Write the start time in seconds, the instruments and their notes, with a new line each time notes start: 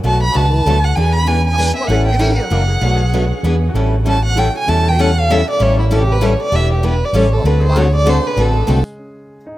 0.04 fretless electric bass B1, steel-string acoustic guitar B2 F#3 A3 D4 F#4 B4, violin A5
0.23 violin B5
0.34 fretless electric bass C#2, steel-string acoustic guitar B2 F#3 A3 D4 F#4 B4, violin A5
0.54 violin A5
0.66 fretless electric bass D2, steel-string acoustic guitar B2 F#3 A3 D4 F#4 B4
0.84 violin F#5
0.95 fretless electric bass E2, steel-string acoustic guitar E3 B3 D4 G#4 B4, violin G#5
1.12 violin B5
1.27 steel-string acoustic guitar E3 B3 D4 G#4 B4, violin G#5
1.47 violin G#5
1.58 steel-string acoustic guitar E3 B3 D4 G#4 B4
1.75 violin E5
1.87 fretless electric bass A1, steel-string acoustic guitar E3 G3 C#4 E4 A4, violin F#5
2.06 violin G5
2.19 steel-string acoustic guitar E3 G3 C#4 E4 A4
2.37 violin F#5
2.50 fretless electric bass F#1, steel-string acoustic guitar E3 F#3 A#3 D4 E4 F#4 A#4
2.81 fretless electric bass B1, steel-string acoustic guitar B2 F#3 A3 D4 F#4 B4
3.13 steel-string acoustic guitar B2 F#3 A3 D4 F#4 B4
3.43 fretless electric bass E2, steel-string acoustic guitar E3 B3 D4 G#4 B4
3.74 fretless electric bass A1, steel-string acoustic guitar E3 G3 C#4 E4 A4
4.04 steel-string acoustic guitar E3 G3 C#4 E4 A4
4.09 violin A5
4.25 violin F#5
4.35 steel-string acoustic guitar E3 G3 C#4 E4 A4, violin G5
4.58 violin G#5
4.67 fretless electric bass E2, steel-string acoustic guitar E3 G3 C#4 E4 A4, violin A5
4.88 violin G5
4.99 steel-string acoustic guitar E3 G3 C#4 E4 A4, violin F#5
5.19 violin F5
5.29 steel-string acoustic guitar E3 G3 C#4 E4 A4, violin E5
5.50 violin D5
5.60 fretless electric bass A1, steel-string acoustic guitar E3 G3 C#4 E4 A4, violin C#5
5.80 violin E4
5.91 steel-string acoustic guitar E3 G3 C#4 E4 A4, violin G4
6.12 violin B4
6.22 steel-string acoustic guitar E3 G3 C#4 E4 A4, violin C#5
6.42 violin D5
6.52 fretless electric bass E1, steel-string acoustic guitar E3 G3 B3 D4 E4 G4 B4, violin E5
6.73 violin G4
6.83 steel-string acoustic guitar E3 G3 B3 D4 E4 G4 B4, violin B4
7.05 violin D5
7.13 fretless electric bass A1, steel-string acoustic guitar E3 G3 C#4 E4 A4, violin C#5
7.33 violin A4
7.44 fretless electric bass D2, steel-string acoustic guitar D3 A3 C4 F#4 A4, violin B4
7.63 violin C5
7.75 steel-string acoustic guitar D3 A3 C4 F#4 A4, violin C#5
7.95 violin D5
8.04 steel-string acoustic guitar D3 A3 C4 F#4 A4
8.09 violin C5
8.27 violin B4
8.36 fretless electric bass A1, steel-string acoustic guitar D3 A3 C4 F#4 A4
8.40 violin A4
8.66 fretless electric bass C2, steel-string acoustic guitar D3 A3 C4 F#4 A4